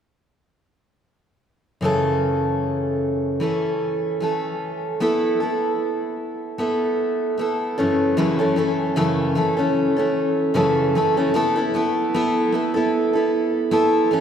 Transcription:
1.81 3.41 F#2 medium
1.81 3.41 C#3 medium
1.81 3.40 E3 medium
1.81 3.41 A3 medium
1.81 3.41 C#4 medium
1.85 3.43 A4 medium
3.40 4.20 E3 soft
3.40 4.22 A3 medium
3.40 4.21 C#4 medium
3.40 4.23 A4 medium
4.20 5.00 E3 soft
4.20 5.00 A3 medium
4.20 5.01 C#4 soft
4.20 5.02 A4 medium
5.00 5.40 A3 medium
5.00 5.40 B3 medium
5.00 5.41 E4 medium
5.00 5.39 A4 medium
5.40 6.58 B3 soft
5.40 6.60 E4 soft
5.40 6.60 A4 soft
6.58 7.37 A3 medium
6.58 7.38 B3 medium
6.58 7.39 E4 medium
6.58 7.41 A4 medium
7.38 7.78 A3 soft
7.38 7.79 B3 medium
7.38 7.78 E4 medium
7.38 7.77 A4 medium
7.78 8.16 F#2 soft
7.78 8.16 C#3 soft
7.78 8.17 E3 medium
7.78 8.17 A3 medium
7.78 8.17 C#4 medium
7.78 8.18 A4 medium
8.17 8.39 F#2 medium
8.17 8.39 C#3 medium
8.17 8.40 E3 medium
8.17 8.40 A3 medium
8.17 8.38 C#4 medium
8.17 8.37 A4 medium
8.39 8.55 E3 soft
8.39 8.56 A3 soft
8.39 8.57 C#4 soft
8.39 8.57 A4 soft
8.56 8.95 E3 medium
8.56 8.96 A3 medium
8.56 8.96 C#4 medium
8.56 8.97 A4 medium
8.96 9.36 F#2 medium
8.96 9.36 C#3 medium
8.96 9.34 E3 medium
8.96 9.35 A3 medium
8.96 9.36 C#4 medium
8.96 9.36 A4 medium
9.35 9.58 E3 medium
9.35 9.58 A3 medium
9.35 9.57 C#4 medium
9.35 9.56 A4 medium
9.57 9.98 E3 soft
9.57 9.98 A3 soft
9.57 9.97 C#4 soft
9.57 9.95 A4 soft
9.96 10.54 E3 soft
9.96 10.55 A3 soft
9.96 10.55 C#4 soft
9.96 10.55 A4 soft
10.54 10.95 F#2 medium
10.54 10.95 C#3 medium
10.54 10.94 E3 medium
10.54 10.95 A3 medium
10.54 10.95 C#4 medium
10.54 10.96 A4 medium
10.95 11.17 E3 medium
10.95 11.17 A3 medium
10.95 11.16 C#4 medium
10.95 11.16 A4 medium
11.17 11.34 E3 soft
11.17 11.33 A3 soft
11.17 11.35 C#4 soft
11.17 11.35 A4 soft
11.34 11.56 A3 medium
11.34 11.57 B3 medium
11.34 11.56 E4 medium
11.34 11.55 A4 medium
11.56 11.73 B3 soft
11.56 11.75 E4 soft
11.56 11.74 A4 medium
11.74 12.13 A3 medium
11.74 12.13 B3 medium
11.74 12.14 E4 medium
11.74 12.15 A4 medium
12.14 12.51 A3 medium
12.14 12.53 B3 medium
12.14 12.54 E4 medium
12.14 12.54 A4 medium
12.52 12.75 A3 medium
12.52 12.76 B3 medium
12.52 12.75 E4 medium
12.52 12.73 A4 medium
12.74 13.15 B3 soft
12.74 13.14 E4 soft
12.74 13.12 A4 medium
13.13 13.71 B3 soft
13.13 13.71 E4 soft
13.13 13.72 A4 soft
13.71 14.10 A3 medium
13.71 14.11 B3 medium
13.71 14.12 E4 medium
13.71 14.13 A4 medium
14.11 14.20 E3 medium
14.11 14.20 A3 medium
14.11 14.20 C#4 medium
14.11 14.20 A4 medium

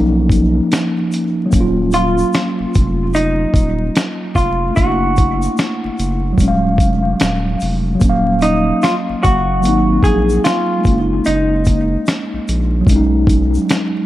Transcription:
0.00 0.61 B1 loud
0.00 1.46 F3 medium
0.00 1.09 A#3 medium
0.00 1.49 A#3 medium
0.00 1.51 C#4 medium
0.00 1.54 D#4 medium
0.29 kick medium
0.29 closed hi-hat medium
0.29 shaker soft
0.72 finger snap medium
0.72 snare loud
0.72 closed hi-hat medium
0.72 shaker medium
1.12 closed hi-hat medium
1.12 shaker soft
1.46 4.70 F#3 medium
1.50 2.24 D#1 loud
1.50 4.72 A#3 medium
1.50 kick loud
1.50 closed hi-hat medium
1.50 shaker medium
1.56 4.74 C#4 medium
1.60 4.77 F4 medium
1.92 3.11 F4 medium
1.92 closed hi-hat medium
1.92 shaker medium
2.18 shaker medium
2.33 finger snap medium
2.33 snare medium
2.33 closed hi-hat medium
2.33 shaker medium
2.60 2.66 F1 medium
2.74 3.46 F1 medium
2.74 kick medium
2.74 closed hi-hat medium
2.74 shaker soft
3.14 4.40 D#4 medium
3.14 closed hi-hat medium
3.14 shaker medium
3.54 3.90 D#1 medium
3.54 kick medium
3.54 closed hi-hat medium
3.54 shaker soft
3.96 finger snap medium
3.96 snare loud
3.96 closed hi-hat medium
3.96 shaker medium
4.35 4.71 F1 medium
4.35 4.76 F4 medium
4.35 kick medium
4.35 closed hi-hat medium
4.35 shaker medium
4.70 6.33 A3 medium
4.75 5.48 F#1 medium
4.75 6.35 A#3 medium
4.75 7.56 F#4 loud
4.75 kick loud
4.75 closed hi-hat loud
4.75 shaker medium
4.80 6.38 D4 medium
4.85 6.40 E4 medium
5.16 kick loud
5.16 closed hi-hat medium
5.16 shaker medium
5.42 shaker medium
5.57 finger snap medium
5.57 snare loud
5.57 closed hi-hat medium
5.57 shaker medium
5.84 5.90 F#1 medium
5.99 6.34 F#1 medium
5.99 closed hi-hat medium
5.99 shaker medium
6.33 7.94 F#3 medium
6.38 6.80 D#1 loud
6.38 7.97 G#3 medium
6.38 kick medium
6.38 closed hi-hat medium
6.38 shaker medium
6.43 8.00 C#4 medium
6.48 8.03 F5 medium
6.78 7.15 F1 loud
6.78 kick medium
6.78 closed hi-hat medium
6.78 shaker soft
7.20 7.56 D#1 loud
7.20 finger snap medium
7.20 snare loud
7.20 closed hi-hat medium
7.20 shaker medium
7.60 7.97 F1 medium
7.60 open hi-hat soft
7.60 shaker medium
7.95 9.57 F#3 medium
8.00 8.72 D#1 loud
8.00 9.59 A#3 medium
8.00 kick loud
8.00 closed hi-hat medium
8.00 shaker medium
8.05 9.62 C#4 medium
8.10 9.65 F5 medium
8.41 8.84 D#4 medium
8.41 closed hi-hat medium
8.41 shaker medium
8.82 8.94 F4 medium
8.82 finger snap medium
8.82 snare loud
8.82 closed hi-hat medium
8.82 shaker medium
9.09 9.15 F#1 medium
9.23 9.66 F#1 medium
9.23 10.03 F#4 loud
9.23 kick medium
9.23 closed hi-hat medium
9.23 shaker medium
9.60 10.84 F#3 medium
9.60 10.83 A#3 medium
9.60 shaker medium
9.65 10.00 G#1 loud
9.65 10.86 C4 medium
9.65 10.87 D#4 medium
9.65 closed hi-hat medium
10.03 10.39 A#1 medium
10.03 10.44 G#4 loud
10.03 kick medium
10.03 closed hi-hat medium
10.03 shaker soft
10.29 shaker soft
10.44 11.22 F4 loud
10.44 finger snap medium
10.44 snare loud
10.44 closed hi-hat medium
10.44 shaker medium
10.79 12.81 G#3 medium
10.84 11.21 F#1 medium
10.84 12.83 A#3 medium
10.84 kick loud
10.84 closed hi-hat medium
10.84 shaker medium
10.89 12.86 C#4 medium
10.93 10.97 D4 soft
11.00 12.91 D#4 medium
11.25 11.97 F#1 loud
11.25 13.65 D#4 medium
11.25 closed hi-hat medium
11.25 shaker medium
11.65 kick medium
11.65 closed hi-hat medium
11.65 shaker soft
12.07 finger snap medium
12.07 snare loud
12.07 closed hi-hat medium
12.07 shaker medium
12.33 12.39 A#1 medium
12.48 12.83 A#1 loud
12.48 closed hi-hat medium
12.48 shaker medium
12.81 14.06 F#3 medium
12.86 13.58 B1 loud
12.86 14.06 G#3 medium
12.86 kick medium
12.86 closed hi-hat medium
12.86 shaker medium
12.91 14.06 C#4 medium
12.96 14.06 D#4 medium
13.27 kick medium
13.27 closed hi-hat medium
13.27 shaker medium
13.54 shaker soft
13.69 finger snap medium
13.69 snare loud
13.69 closed hi-hat medium
13.69 shaker medium

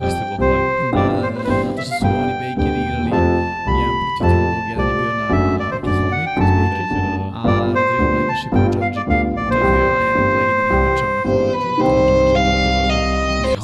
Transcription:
0.00 0.36 G5 medium
0.38 0.61 C2 soft
0.38 0.61 C3 soft
0.38 0.61 F3 soft
0.38 0.61 G3 soft
0.38 0.61 C4 soft
0.38 0.61 G4 soft
0.38 0.90 C5 medium
0.92 1.15 G1 medium
0.92 1.16 G1 medium
0.92 1.15 G2 medium
0.92 1.15 E3 medium
0.92 1.15 G3 soft
0.92 1.15 C4 medium
0.92 1.16 G4 medium
0.96 1.08 D5 medium
1.23 1.28 C5 medium
1.39 1.41 C5 soft
1.44 1.70 G1 soft
1.44 1.70 G2 soft
1.44 1.70 E3 soft
1.44 1.70 G3 soft
1.44 1.70 C4 soft
1.44 1.70 G4 soft
1.44 1.49 B4 medium
1.50 1.61 C5 medium
1.77 1.83 E5 medium
1.91 1.96 F5 medium
2.01 2.24 G1 medium
2.01 2.25 G1 medium
2.01 2.25 G2 medium
2.01 2.25 D3 soft
2.01 2.25 G3 soft
2.01 2.25 B3 soft
2.01 2.25 G4 soft
2.01 2.54 G5 medium
2.56 2.79 D2 soft
2.56 2.80 D2 soft
2.56 2.80 D3 soft
2.56 2.80 G3 soft
2.56 2.80 B3 soft
2.56 2.80 G4 soft
2.56 3.08 G5 medium
2.84 3.11 D#2 soft
2.91 2.98 D2 soft
2.98 3.05 D#2 soft
3.05 3.12 E2 medium
3.11 3.34 F2 medium
3.11 3.34 C3 medium
3.11 3.34 F3 medium
3.11 3.34 A3 soft
3.11 3.34 F4 medium
3.11 3.68 A5 medium
3.66 3.89 C2 soft
3.66 3.89 C3 soft
3.66 3.89 F3 soft
3.66 3.89 A3 soft
3.66 3.89 F4 soft
3.66 4.17 B5 medium
4.20 4.43 F2 medium
4.20 4.43 C3 soft
4.20 4.43 F3 medium
4.20 4.43 A3 soft
4.20 4.43 F4 soft
4.20 4.72 A5 medium
4.75 4.98 C2 soft
4.75 4.98 C3 soft
4.75 4.98 F3 soft
4.75 4.98 A3 soft
4.75 4.98 F4 soft
4.75 5.32 D5 medium
5.29 5.52 F#1 medium
5.29 5.52 F#2 medium
5.29 5.52 D3 medium
5.29 5.52 F#3 medium
5.29 5.52 A3 soft
5.29 5.52 F#4 medium
5.29 5.56 E5 medium
5.59 5.70 D5 medium
5.71 5.77 C5 medium
5.83 6.06 F#1 soft
5.83 6.06 F#2 soft
5.83 6.06 D3 soft
5.83 6.06 F#3 soft
5.83 6.06 A3 soft
5.83 6.06 F#4 soft
5.83 6.12 D5 medium
6.12 6.25 F#5 medium
6.26 6.39 G5 medium
6.36 6.60 F#1 medium
6.36 6.59 F#2 medium
6.36 6.59 D3 medium
6.36 6.60 F#3 medium
6.36 6.60 A3 soft
6.36 6.60 F#4 medium
6.36 7.16 A5 medium
6.90 7.14 F#1 soft
6.90 7.13 F#2 soft
6.90 7.13 D3 soft
6.90 7.13 F#3 soft
6.90 7.13 A3 soft
6.90 7.14 F#4 soft
7.44 7.67 G1 medium
7.44 7.67 G2 medium
7.44 7.67 D3 soft
7.44 7.67 G3 medium
7.44 7.67 B3 soft
7.44 7.67 F4 medium
7.44 7.59 D5 medium
7.75 8.29 C5 medium
7.98 8.21 D2 soft
7.98 8.21 D3 soft
7.98 8.21 G3 soft
7.98 8.21 B3 soft
7.98 8.22 F4 soft
8.29 8.40 A5 medium
8.52 8.75 G1 medium
8.52 8.76 G1 medium
8.52 8.76 G2 medium
8.52 8.75 D3 medium
8.52 8.75 G3 soft
8.52 8.76 B3 soft
8.52 8.76 F4 medium
8.52 8.67 G5 medium
8.81 8.87 F5 medium
8.96 9.02 D5 medium
9.07 9.30 D2 soft
9.07 9.30 D3 soft
9.07 9.30 G3 soft
9.07 9.30 B3 soft
9.07 9.30 F4 soft
9.07 9.21 F5 medium
9.34 9.61 A#1 soft
9.34 9.49 D5 medium
9.40 9.47 A1 soft
9.47 9.54 A#1 soft
9.47 11.23 C5 medium
9.55 9.61 B1 medium
9.60 9.84 C2 medium
9.60 9.84 C3 medium
9.60 9.84 E3 medium
9.60 9.84 G3 medium
9.60 9.84 C4 soft
9.60 9.84 G4 medium
10.15 10.38 G1 soft
10.15 10.38 G2 soft
10.15 10.38 E3 soft
10.15 10.38 G3 soft
10.15 10.38 C4 soft
10.15 10.38 G4 soft
10.70 10.93 C2 medium
10.70 10.93 C3 medium
10.70 10.93 E3 soft
10.70 10.93 G3 soft
10.70 10.93 C4 soft
10.70 10.93 G4 medium
11.24 11.48 G1 soft
11.24 11.49 G1 soft
11.24 11.48 G2 soft
11.24 11.48 E3 soft
11.24 11.48 G3 soft
11.24 11.48 C4 soft
11.24 11.49 G4 soft
11.24 11.54 C5 medium
11.53 11.81 B4 medium
11.78 13.55 C2 medium
11.78 13.55 C3 medium
11.78 13.55 D#3 soft
11.78 13.55 G3 soft
11.78 13.55 C4 soft
11.78 13.55 G4 medium
11.78 12.36 C5 medium
12.35 12.91 F5 medium
12.90 13.45 D#5 medium
13.44 13.55 C5 medium

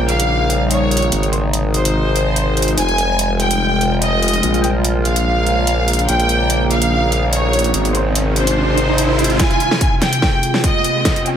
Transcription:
0.00 1.10 A#1 medium
0.00 1.09 C#3 medium
0.00 1.10 G3 medium
0.00 1.09 A#3 medium
0.00 1.10 D#4 medium
0.08 0.63 F5 medium
0.08 closed hi-hat soft
0.20 closed hi-hat medium
0.50 closed hi-hat soft
0.71 1.25 C#5 medium
0.71 closed hi-hat medium
0.91 closed hi-hat soft
0.97 closed hi-hat medium
1.02 closed hi-hat soft
1.12 2.76 G#1 medium
1.12 4.40 C3 medium
1.12 2.76 D#3 medium
1.12 6.05 G#3 medium
1.12 2.76 D#4 medium
1.12 closed hi-hat medium
1.23 closed hi-hat soft
1.33 1.58 C5 medium
1.33 closed hi-hat soft
1.53 closed hi-hat medium
1.74 2.70 C5 medium
1.74 closed hi-hat soft
1.85 closed hi-hat medium
2.16 closed hi-hat soft
2.36 closed hi-hat medium
2.57 closed hi-hat soft
2.62 closed hi-hat medium
2.68 closed hi-hat soft
2.77 4.41 F1 medium
2.77 4.41 G3 medium
2.77 6.05 F4 medium
2.77 3.32 G#5 loud
2.77 closed hi-hat medium
2.89 closed hi-hat soft
2.98 closed hi-hat soft
3.19 closed hi-hat medium
3.40 3.94 G5 medium
3.40 closed hi-hat soft
3.51 closed hi-hat medium
3.81 closed hi-hat soft
4.02 4.56 D#5 medium
4.02 closed hi-hat medium
4.23 closed hi-hat soft
4.28 closed hi-hat medium
4.33 closed hi-hat soft
4.43 6.07 A#1 medium
4.43 7.71 C#3 medium
4.43 7.71 A#3 medium
4.43 closed hi-hat medium
4.54 closed hi-hat soft
4.64 4.89 G5 medium
4.64 closed hi-hat soft
4.84 closed hi-hat medium
5.05 6.01 F5 medium
5.05 closed hi-hat soft
5.16 closed hi-hat medium
5.47 closed hi-hat soft
5.67 closed hi-hat medium
5.88 closed hi-hat soft
5.93 closed hi-hat medium
5.99 closed hi-hat soft
6.09 7.72 A#1 medium
6.09 7.73 G3 medium
6.09 9.36 D#4 medium
6.09 6.63 G5 loud
6.09 closed hi-hat medium
6.09 riser medium
6.20 closed hi-hat soft
6.29 closed hi-hat medium
6.50 closed hi-hat medium
6.71 7.25 F5 medium
6.71 closed hi-hat soft
6.82 closed hi-hat medium
7.12 closed hi-hat soft
7.33 7.87 C#5 medium
7.33 closed hi-hat medium
7.53 closed hi-hat soft
7.59 closed hi-hat medium
7.64 closed hi-hat soft
7.74 9.38 G#1 medium
7.74 9.38 C3 medium
7.74 9.38 D#3 medium
7.74 9.38 G#3 medium
7.74 closed hi-hat medium
7.85 closed hi-hat soft
7.95 8.20 C5 medium
7.95 closed hi-hat medium
8.15 closed hi-hat medium
8.36 9.32 C5 medium
8.36 closed hi-hat soft
8.47 closed hi-hat medium
8.78 closed hi-hat soft
8.98 closed hi-hat medium
9.19 closed hi-hat soft
9.24 closed hi-hat medium
9.30 closed hi-hat soft
9.39 11.03 C3 medium
9.39 11.03 G#3 medium
9.39 11.36 F4 medium
9.39 11.36 G#4 medium
9.39 9.94 G#5 loud
9.39 kick loud
9.39 snare soft
9.39 closed hi-hat medium
9.39 riser medium
9.51 closed hi-hat soft
9.60 closed hi-hat medium
9.71 snare soft
9.81 kick medium
9.81 closed hi-hat medium
10.02 10.56 G5 medium
10.02 snare soft
10.02 closed hi-hat medium
10.13 closed hi-hat medium
10.22 kick medium
10.22 snare medium
10.43 closed hi-hat medium
10.54 snare soft
10.64 11.18 D#5 medium
10.64 kick medium
10.64 closed hi-hat medium
10.84 closed hi-hat medium
11.05 11.36 C#3 medium
11.05 11.36 A#3 medium
11.05 kick medium
11.05 snare soft
11.05 closed hi-hat medium
11.16 closed hi-hat soft
11.26 11.36 G5 medium
11.26 closed hi-hat soft

